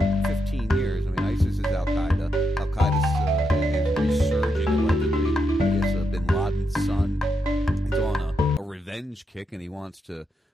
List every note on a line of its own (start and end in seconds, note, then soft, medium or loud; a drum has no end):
0.00 0.66 G1 loud
0.00 0.47 G3 medium
0.00 0.24 G4 medium
0.00 0.23 D5 medium
0.00 calabash thump medium
0.13 calabash click soft
0.24 0.94 D5 medium
0.24 calabash click medium
0.59 calabash click soft
0.70 1.13 G1 loud
0.70 1.17 G4 medium
0.70 calabash thump medium
0.70 calabash click medium
1.17 1.38 G1 loud
1.17 1.64 D4 medium
1.17 calabash click medium
1.40 2.06 G1 loud
1.40 calabash thump medium
1.64 2.32 C#5 medium
1.64 calabash click medium
1.87 2.33 D4 medium
1.87 2.57 D5 medium
1.87 calabash click soft
2.10 2.76 G1 medium
2.10 calabash thump medium
2.10 calabash click medium
2.33 2.80 G4 medium
2.33 3.03 C#5 medium
2.57 calabash click medium
2.80 3.46 D2 loud
2.80 3.26 D3 medium
2.80 3.02 G5 medium
2.80 calabash thump medium
2.92 3.14 A5 medium
2.92 calabash click soft
3.03 3.25 G5 medium
3.03 calabash click medium
3.15 3.36 F#5 medium
3.27 3.48 E5 medium
3.38 3.60 D5 medium
3.38 calabash click soft
3.50 3.93 D2 loud
3.50 3.97 D4 medium
3.50 3.72 C#5 medium
3.50 calabash thump medium
3.50 calabash click medium
3.62 3.83 D5 medium
3.74 3.95 C#5 medium
3.86 4.07 B4 medium
3.96 4.18 D2 loud
3.96 4.43 A3 medium
3.96 4.18 A4 medium
3.96 calabash click medium
4.09 4.30 B4 medium
4.20 4.86 D2 medium
4.20 4.41 C#5 medium
4.20 calabash thump medium
4.31 4.53 B4 medium
4.43 4.65 A4 medium
4.43 calabash click medium
4.55 4.76 G4 medium
4.67 5.13 A3 medium
4.67 4.88 F#4 medium
4.67 calabash click soft
4.78 5.00 E4 medium
4.89 5.56 D2 medium
4.89 5.11 F#4 medium
4.89 calabash thump medium
4.89 calabash click medium
5.02 5.23 G4 medium
5.13 5.36 D4 medium
5.13 5.35 F#4 medium
5.25 5.46 E4 medium
5.36 5.58 D4 medium
5.36 calabash click medium
5.49 5.70 E4 medium
5.60 6.25 G1 loud
5.60 6.06 G3 medium
5.60 5.83 D5 medium
5.60 calabash thump medium
5.72 calabash click soft
5.82 6.53 D5 medium
5.82 calabash click medium
6.17 calabash click soft
6.29 6.72 G1 loud
6.29 6.76 G4 medium
6.29 calabash thump medium
6.29 calabash click medium
6.75 6.97 G1 loud
6.75 7.22 D4 medium
6.75 calabash click medium
6.99 7.65 G1 medium
6.99 calabash thump medium
7.21 7.91 C#5 medium
7.21 calabash click medium
7.44 7.92 D4 medium
7.44 8.15 D5 medium
7.44 calabash click soft
7.68 8.35 G1 medium
7.68 calabash thump medium
7.68 calabash click medium
7.92 8.38 G4 medium
7.92 8.57 C#5 medium
8.15 calabash click medium
8.39 8.57 D2 loud
8.39 8.57 D3 medium
8.39 8.57 A4 medium
8.39 calabash thump medium
8.50 calabash click soft